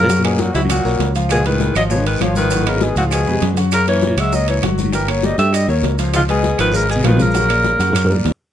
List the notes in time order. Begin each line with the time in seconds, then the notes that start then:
Already playing: F#2 C#3 A#4
0.09 F#3 F#4 F#5, high bongo, high conga, high timbale, long guiro, maracas
0.24 B2 A#3 G#4 A#4 C#5, high bongo, high conga, high timbale, claves, maracas
0.39 A#2 F#4, high bongo, high conga, low timbale, short guiro, maracas
0.54 C#2 G#2 F#3 E4 F#4 F#5, high conga, high timbale, short guiro, maracas
0.69 A#2 F#4, high bongo, high conga, high timbale, long guiro, claves, maracas
0.85 B1 A#3 A#4 C#5, high bongo, high conga, maracas
0.99 C#2, high bongo, low bongo, high timbale, low timbale, short guiro, maracas
1.15 F3 F4 F5, high bongo, high timbale, short guiro, maracas
1.29 B2 G#4, high bongo, high timbale, long guiro, claves, maracas
1.45 D#3 G#3 G#4 B4, high bongo, high timbale, maracas
1.60 high bongo, high conga, low timbale, short guiro, maracas
1.75 G#1 F3 F#3 F4 D#5 F5, high conga, high timbale, short guiro, claves, maracas
1.90 F3 G#3 G#4 B4 C#5, high bongo, high conga, long guiro, maracas
2.06 D#3 B4, high bongo, high conga, high timbale, maracas
2.20 G#1 F3 F4 C#5 F5, high bongo, low bongo, high conga, high timbale, low timbale, short guiro, claves, maracas
2.35 D#3 B4, high bongo, high conga, short guiro, maracas
2.50 F#3 F#4 F#5, high bongo, high conga, high timbale, long guiro, maracas
2.66 C#3 B3 A#4 B4 D#5, high bongo, high conga, high timbale, claves, maracas
2.81 B2 G#4, high bongo, high conga, low timbale, short guiro, maracas
2.96 C#2 A#2 F3 F4 F#4 F5, high timbale, short guiro, maracas
3.11 B2 G#4, high bongo, high conga, high timbale, long guiro, claves, maracas
3.27 F2 G#3 G#4 B4, high bongo, high conga, maracas
3.42 F#2, high bongo, low bongo, high timbale, low timbale, short guiro, maracas
3.57 F#3 F#4 F#5, high bongo, high timbale, short guiro, maracas
3.71 C#3 A#4, high bongo, high conga, high timbale, long guiro, claves, maracas
3.87 E3 A#3 A#4 C#5, high bongo, high timbale, maracas
4.02 high bongo, high conga, low timbale, short guiro, maracas
4.17 C#2 F#3 G#3 F#4 E5 F#5, high conga, high timbale, short guiro, claves, maracas
4.32 F#3 A#3 A#4 C#5 D#5, high bongo, long guiro, maracas
4.48 E3 C#5, high bongo, high conga, high timbale, maracas
4.62 G1 F#3 F#4 F#5, high bongo, low bongo, high conga, high timbale, low timbale, short guiro, claves, maracas
4.78 high bongo, high conga, short guiro, maracas
4.93 E3 G3 G4 A#4 G5, high bongo, high timbale, long guiro, maracas
5.08 F#3 A#3 A#4 C#5, high bongo, high timbale, claves, maracas
5.23 G3 D#5, high bongo, high conga, low timbale, short guiro, maracas
5.38 G2 G3 A3 G4 E5 G5, high timbale, short guiro, maracas
5.52 G3 D#5, high bongo, high conga, high timbale, long guiro, claves, maracas
5.68 D#2 F#3 A#3 A#4 C#5, high bongo, high conga, maracas
5.82 C#2, high bongo, low bongo, high conga, high timbale, low timbale, short guiro, maracas
5.98 F3 F4 F5, high bongo, high timbale, short guiro, maracas
6.13 G#2 F4, high bongo, high conga, high timbale, long guiro, claves, maracas
6.29 B2 G#3 G#4 B4, high bongo, high conga, high timbale, maracas
6.43 high bongo, high conga, low timbale, short guiro, maracas
6.58 G#1 D#3 F3 F4 B4 F5, high timbale, short guiro, claves, maracas
6.74 C#3 G#3 G#4 A#4 B4, high bongo, long guiro, maracas
6.89 B2 G#4, high bongo, high conga, high timbale, maracas
7.04 A#1 D#3 F3 F4 B4 F5, high bongo, low bongo, high conga, high timbale, low timbale, short guiro, claves, maracas
7.19 C#3 A#4, high bongo, high conga, short guiro, maracas
7.34 F#3 F#4 F#5, high bongo, high timbale, long guiro, maracas
7.49 A#3 A#4 D5, high bongo, high timbale, claves, maracas
7.64 high bongo, high conga, low timbale, short guiro, maracas
7.79 F#2 F#3 F#4 F#5, high conga, high timbale, short guiro, maracas
7.95 high bongo, high conga, high timbale, long guiro, claves, maracas
8.10 A#3 A#4 D5, high bongo, high conga, maracas
8.25 D#2, high bongo, low bongo, high conga, high timbale, low timbale, short guiro, maracas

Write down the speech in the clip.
1300 beats. 1300 beats gedeeld door 120 is 10. Dat is 10 minuten of zo.